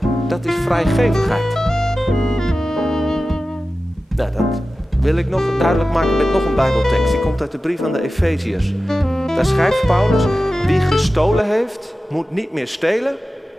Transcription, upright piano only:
0.03 G#3 C4 C#4 F4
0.86 G3 C#4 D#4 E4
2.07 A#3 C4 D#4 F4
2.76 A#3 C4 D#4 G#4
4.39 G#3 C4 D4 F4
5.60 A3 B3 D4 E4
6.01 A3 B3 D4 E4
6.97 A3 B3 D4 E4
7.79 A3 B3 D4 E4
10.09 G3 B3 C4 D#4
11.31 A#3 D4 F4 A4

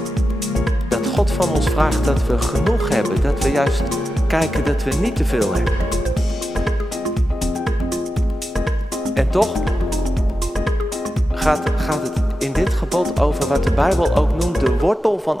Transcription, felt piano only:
Already playing: A#3 F4 G#4 C#5
0.17 A#3 F4 G#4 C#5
0.55 A#3 F4 G#4 C#5
0.91 A#3 F4 G#4 C#5
1.30 A#3 F4 G#4 C#5
1.55 A#3 F4 G#4 F5
1.80 A#3 F4 G#4 C#5
2.16 A#3 F4 C#5
2.55 A#3 F4 G#4 C#5
2.91 A#3 F4 G#4 C#5
3.30 A#3 F4 G#4 C#5
3.55 A#3 F4 G#4 F5
3.80 A#3 F4 G#4 C#5
4.16 A#3 F4 G#4 C#5
4.55 A#3 F4 G#4 C#5
4.91 A#3 F4 G#4 C#5
5.30 A#3 F4 G#4 C#5
5.41 A#3 F4 G#4 C5
5.80 A#3 F4 G#4 C#5
5.91 A#3 F4 G#4 C#5
6.16 C4 F4 G#4 D#5
6.55 C4 F4 G#4 D#5
6.91 C4 F4 G#4 D#5
7.30 C4 F4 G#4 D#5
7.55 C4 F4 G#4 G5
7.80 C4 F4 G#4 D#5
8.17 C4 F4 G#4 D#5
8.55 C4 F4 G#4 D#5
8.92 C4 F4 G#4 D#5
9.30 C4 F4 G#4 D#5
9.55 C4 F4 G#4 G5
9.80 C4 F4 G#4 D#5
10.17 C4 F4 G#4 D#5
10.55 C4 F4 G#4 D#5
10.92 C4 F4 G#4 D#5
11.30 C4 F4 G#4 D#5
11.55 C4 F4 G#4 G5
11.80 C4 F4 G#4 D#5
12.17 C4 F4 G#4 D#5
12.55 C4 F4 G#4 D#5
12.92 C4 F4 G#4 D#5
13.30 C4 F4 G#4 D#5
13.42 C4 F4 G#4 C5
13.80 C4 F4 G#4 D#5
13.92 C4 F4 G#4 D#5
14.17 A#3 F4 G#4 C#5
14.55 A#3 F4 G#4 C#5

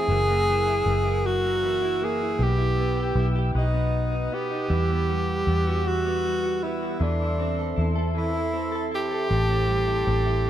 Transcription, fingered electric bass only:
0.08 F#1
0.86 F#1
2.39 B1
3.15 B1
3.55 B1
4.70 E2
5.47 E2
7.01 E2
7.78 E2
9.31 A1
10.07 A1

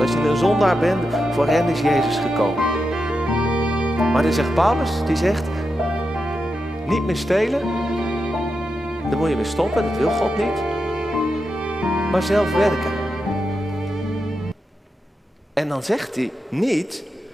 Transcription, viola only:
Already playing: F4
0.09 D4
0.28 F4
0.44 D4
0.62 F4
0.80 D4
0.98 F4
1.15 D4
1.33 F4
1.49 D4
1.66 F4
1.84 D4
2.03 F4
2.21 D4
2.40 F4
2.58 G4
2.75 A#4
2.92 G4
3.09 A#4
3.26 G4
3.45 A#4
3.62 G4
3.80 A#4
3.98 G4
4.15 A#4
4.33 G4
4.52 A#4
4.69 G4
4.88 A#4
5.07 G4
5.25 A#4
5.43 G4
5.62 A#4
5.80 G4
5.98 A#4
6.15 G4
6.35 A#4
6.54 G4
6.73 A#4
6.90 F4
9.04 A4
11.85 G4
13.27 A4

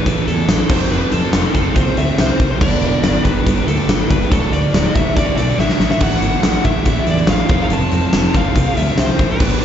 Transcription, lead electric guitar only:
Already playing: B4
0.27 A4
0.70 C5
0.91 B4
1.13 A4
1.55 A4
1.76 C5
1.98 E5
2.20 C5
2.51 C5
2.62 D5
3.24 B4
3.67 A4
4.10 B4
4.32 A4
4.52 D5
4.95 E5
5.16 D5
5.37 D5
5.60 E5
5.92 E5
6.02 F#5
6.65 E5
7.10 D5
7.30 F5
7.63 F5
7.73 A5
8.37 F5
8.77 E5
8.99 C5
9.31 B4

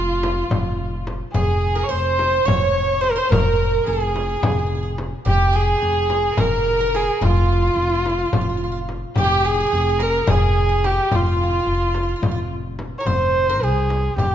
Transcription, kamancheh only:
Already playing: F4
1.33 G#4
1.84 C#5
1.91 C5
2.46 C#5
3.01 C5
3.11 A#4
3.18 C5
3.32 A#4
3.89 G#4
5.28 G4
5.56 G#4
6.40 A#4
6.96 G#4
7.24 F4
9.20 G4
9.46 G#4
10.02 A#4
10.31 G#4
10.86 G4
11.15 F4
12.99 C#5
13.06 C5
13.64 G#4
14.18 G4

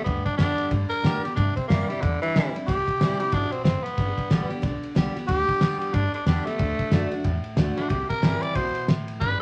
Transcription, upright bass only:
0.06 D2
0.38 F#2
0.58 muted upright bass stroke
0.71 G2
1.03 A2
1.23 muted upright bass stroke
1.37 G2
1.69 F#2
2.03 E2
2.34 D2
2.55 muted upright bass stroke
2.68 C2
2.88 muted upright bass stroke
3.00 A1
3.20 muted upright bass stroke
3.33 G1
3.52 muted upright bass stroke
3.64 F#1
3.83 muted upright bass stroke
3.98 G1
4.30 A1
4.63 B1
4.82 muted upright bass stroke
4.95 C2
5.16 muted upright bass stroke
5.29 D2
5.61 F#2
5.81 muted upright bass stroke
5.94 G2
6.14 muted upright bass stroke
6.26 E2
6.60 D2
6.92 F#2
7.25 E2
7.56 D2
7.90 C2
8.10 muted upright bass stroke
8.23 G1
8.55 B1
8.75 muted upright bass stroke
8.89 A1
9.21 G1

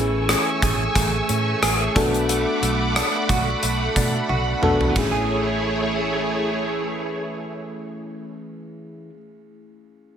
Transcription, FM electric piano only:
Already playing: A3 C#4 E4 G#4
1.95 B3 D4 F#4 A4
4.62 B3 D4 F#4 A4
4.94 A3 C#4 E4
4.99 G#4

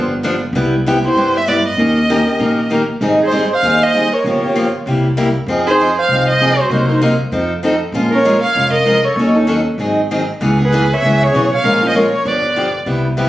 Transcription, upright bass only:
Already playing: G1
0.53 C2
1.15 G2
1.77 D#2
2.40 A#1
3.01 G#1
3.62 D#2
4.24 G1
4.86 C2
5.46 F2
6.08 C2
6.70 C2
7.31 F2
7.92 A#1
8.55 F1
9.16 D#2
9.78 G#1
10.41 C#2
11.02 C#2
11.33 B1
11.64 A#1
12.25 G1
12.86 C2

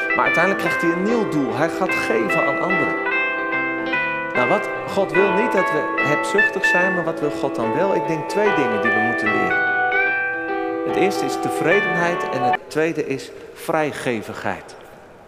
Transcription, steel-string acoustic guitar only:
Already playing: G2 E3 C4 E4 G4
0.11 G4
0.26 C3
0.50 A3
0.59 C4
0.68 E3 E4
1.08 G2 G4
1.33 E4
1.49 E3
1.74 G4
1.90 C3
2.14 C4
2.31 E3 E4
2.71 G2 G4
2.97 E4
3.12 E3
3.38 G4
3.53 C3
3.78 A3
3.86 C4
3.94 E3 E4
4.35 G2 G4
4.59 E4
4.75 E3
5.01 G4
5.16 A2 E3 C#4 E4 A4
5.42 C#4
5.57 E3 E4
5.98 A2 A4
6.24 E4
6.40 E3
6.66 A4
6.81 A2
7.07 C#4
7.22 E3 E4
7.62 A2 A4
7.88 E4
8.04 E3
8.29 A4
8.44 E3 B3 E4 G4
8.71 E4
8.86 B3 G4
9.27 B2 G4
9.51 G4
9.67 B3
9.92 G4
10.06 E3
10.33 E4
10.48 B3 G4
10.89 B2 G4
11.15 G4
11.31 B3
11.56 G4
11.72 D3 A3 D4 F#4
11.96 A3
12.11 F#3 D4
12.36 F#4
12.52 A2

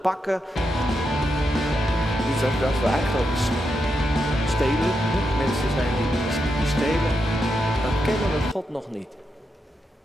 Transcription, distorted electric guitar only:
0.56 E2 B2 E3
0.73 E2 B2 E3
0.89 E2 B2 E3
1.05 D3 A3 D4
1.22 D3 A3 D4
1.38 D3 A3 D4
1.55 D3 A3 D4
1.72 A2 E3 A3
1.87 A2 E3 A3
2.05 A2 E3 A3
2.21 A2 E3 A3
2.37 A2 E3 A3
2.53 G2 D3 G3
2.70 G2 D3 G3
2.85 G2 D3 G3
3.01 G2 D3 G3
3.17 E2 B2 E3
3.34 E2 B2 E3
3.51 E2 B2 E3
3.67 D3 A3 D4
3.83 D3 A3 D4
3.99 D3 A3 D4
4.16 D3 A3 D4
4.31 A2 E3 A3
4.47 A2 E3 A3
4.64 A2 E3 A3
4.80 A2 E3 A3
4.97 A2 E3 A3
5.12 G2 D3 G3
5.28 G2 D3 G3
5.45 G2 D3 G3
5.61 G2 D3 G3
5.78 E2 B2 E3
5.95 E2 B2 E3
6.11 E2 B2 E3
6.28 D3 A3 D4
6.44 D3 A3 D4
6.61 D3 A3 D4
6.78 D3 A3 D4
6.93 A2 E3 A3
7.10 A2 E3 A3
7.26 A2 E3 A3
7.41 A2 E3 A3
7.59 A2 E3 A3
7.74 G2 D3 G3
7.90 G2 D3 G3
8.07 G2 D3 G3
8.22 G2 D3 G3
8.40 E2 B2 E3

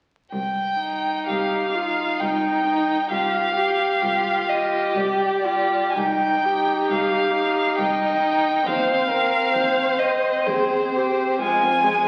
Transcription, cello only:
0.32 C2
1.28 C2
2.20 C2
3.10 C2
4.02 C2
4.95 C2
5.96 C2
6.90 C2
7.78 C2
8.67 D#2
9.54 D#2
10.47 D#2
11.41 F2

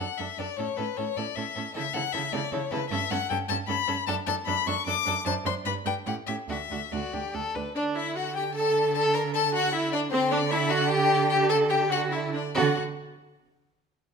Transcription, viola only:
0.00 D4
0.19 D4
0.39 D4
0.59 C#4
0.79 C#4
0.98 C#4
1.18 C#4
1.38 C#4
1.57 C#4
1.76 E4
1.95 E4
2.14 E4
2.34 E4
2.53 E4
2.73 E4
2.92 C#4
3.12 C#4
3.31 C#4
3.50 C#4
3.69 C#4
3.88 C#4
4.08 D4
4.27 D4
4.48 D4
4.67 D4
4.87 D4
5.06 D4
5.26 D4
5.45 D4
5.66 D4
5.86 D4
6.06 C#4
6.28 C#4
6.49 D4
6.71 D4
6.92 D4
7.13 D4
7.34 D4
7.55 D4
7.76 D4
7.96 E4
8.15 F#4
8.36 G4
8.56 A4
8.96 A4
9.15 A#4
9.35 A4
9.54 F#4
9.74 E4
9.93 D4
10.13 C4
10.32 D4
10.52 E4
10.71 F#4
10.90 G4
11.30 G4
11.49 A4
11.70 G4
11.91 F#4
12.12 E4
12.34 D4
12.56 F#4

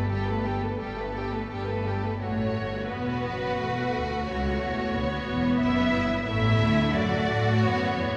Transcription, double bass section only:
0.10 G1
0.82 G1
1.52 G1
2.24 A1
2.59 G1
2.94 E1
3.28 F#1
3.63 E1
3.97 D2
4.30 C#2
4.64 E1
4.96 D2
5.28 E1
5.61 F#1
5.93 G1
6.27 A1
6.59 D2
6.94 F#2
7.26 A2
7.61 F#2
7.98 E2

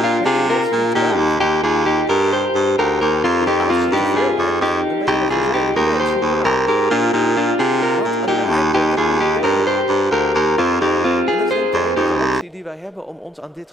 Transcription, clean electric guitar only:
0.04 D4 F4
0.26 F4 G#4
0.50 F4 A#4
0.95 D#4 G4
1.40 D#4 G4
1.64 F4 G#4
1.86 D#4 G4
2.09 G4 A#4
2.33 G4 C5
2.79 G4 A#4
3.01 G4 A#4
3.24 C4 F4
3.47 D#4 G4
3.70 C4 F4
3.93 D#4 G4
4.17 F4 G#4
4.62 D#4 G4
5.08 D#4 G4
5.30 F4 G#4
5.54 D#4 G4
5.77 G4 A#4
6.00 G4 C5
6.45 G4 A#4
6.68 G4 A#4
6.91 D4 F4
7.14 D#4 G4
7.37 D4 F4
7.59 F4 G#4
7.82 F4 A#4
8.28 D#4 G4
8.75 D#4 G4
8.98 F4 G#4
9.20 D#4 G4
9.44 G4 A#4
9.67 G4 C5
10.12 G4 A#4
10.36 G4 A#4
10.58 C4 F4
10.82 D#4 G4
11.04 C4 F4
11.28 F4 G#4
11.51 G#4 C5
11.96 D#4 G4

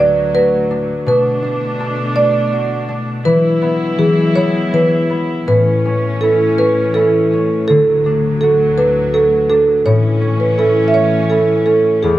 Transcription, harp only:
Already playing: D3 A3 D4 F#4
0.34 F#4
0.71 D4
1.06 B2
1.43 D4
1.80 A4
2.16 D4
2.53 F#4
2.89 D4
3.25 E3
3.62 B3
3.98 E3
4.36 B3
4.73 E3
5.10 B3
5.47 A2
5.86 C#4
6.22 E4
6.58 C#4
6.96 E4
7.33 C#4
7.70 D3
8.06 D4
8.43 F#4
8.78 D4
9.14 F#4
9.50 D4
9.86 A2
10.21 C#4
10.58 E4
10.94 C#4
11.30 E4
11.67 C#4
12.04 E2

